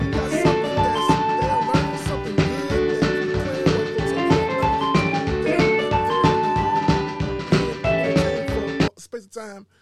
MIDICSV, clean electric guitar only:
0, 0, Header, 1, 2, 480
1, 0, Start_track
1, 0, Key_signature, 2, "major"
1, 0, Tempo, 321543
1, 191, Time_signature, 4, 2, 24, 8
1, 13256, End_track
2, 0, Start_track
2, 0, Title_t, "Clean electric guitar"
2, 0, Program_c, 0, 27
2, 469, Note_on_c, 0, 65, 87
2, 665, Note_off_c, 0, 65, 0
2, 671, Note_on_c, 0, 69, 91
2, 941, Note_off_c, 0, 69, 0
2, 952, Note_on_c, 0, 74, 83
2, 1146, Note_off_c, 0, 74, 0
2, 1158, Note_on_c, 0, 81, 90
2, 1419, Note_off_c, 0, 81, 0
2, 1425, Note_on_c, 0, 84, 92
2, 1613, Note_off_c, 0, 84, 0
2, 1619, Note_on_c, 0, 81, 95
2, 3022, Note_off_c, 0, 81, 0
2, 6222, Note_on_c, 0, 65, 98
2, 6411, Note_off_c, 0, 65, 0
2, 6417, Note_on_c, 0, 69, 89
2, 6692, Note_off_c, 0, 69, 0
2, 6698, Note_on_c, 0, 72, 94
2, 6898, Note_off_c, 0, 72, 0
2, 6904, Note_on_c, 0, 81, 80
2, 7174, Note_off_c, 0, 81, 0
2, 7180, Note_on_c, 0, 84, 91
2, 7380, Note_off_c, 0, 84, 0
2, 7385, Note_on_c, 0, 79, 106
2, 7854, Note_off_c, 0, 79, 0
2, 8151, Note_on_c, 0, 65, 93
2, 8346, Note_off_c, 0, 65, 0
2, 8355, Note_on_c, 0, 69, 88
2, 8623, Note_off_c, 0, 69, 0
2, 8640, Note_on_c, 0, 74, 78
2, 8830, Note_off_c, 0, 74, 0
2, 8847, Note_on_c, 0, 81, 85
2, 9103, Note_off_c, 0, 81, 0
2, 9109, Note_on_c, 0, 84, 85
2, 9305, Note_off_c, 0, 84, 0
2, 9321, Note_on_c, 0, 81, 94
2, 10712, Note_off_c, 0, 81, 0
2, 11711, Note_on_c, 0, 76, 115
2, 11998, Note_off_c, 0, 76, 0
2, 11998, Note_on_c, 0, 73, 115
2, 12924, Note_off_c, 0, 73, 0
2, 13256, End_track
0, 0, End_of_file